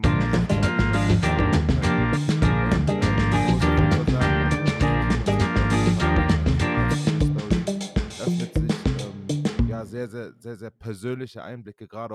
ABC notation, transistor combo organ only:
X:1
M:4/4
L:1/8
Q:"Swing 16ths" 1/4=101
K:Bbmix
V:1 name="Transistor combo organ"
[F,B,D] z [F,B,F] z [F,B,D] z [F,B,D] z | [F,B,D] z [F,B,D] z [F,B,D] z [F,B,Dg] d | [F,B,D] z [F,B,D] z [F,B,D] z [F,B,D] z | z8 |
z8 |]